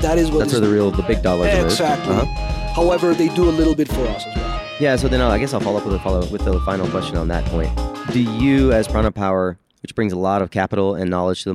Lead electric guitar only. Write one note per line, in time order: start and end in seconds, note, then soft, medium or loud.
1.28 1.59 D#5 medium
1.59 2.22 F5 medium
2.21 2.88 G#5 loud
2.91 2.98 A#5 medium
2.99 3.45 G#5 loud
3.43 3.72 D#5 medium
4.06 4.57 F5 loud
4.57 4.96 D#5 medium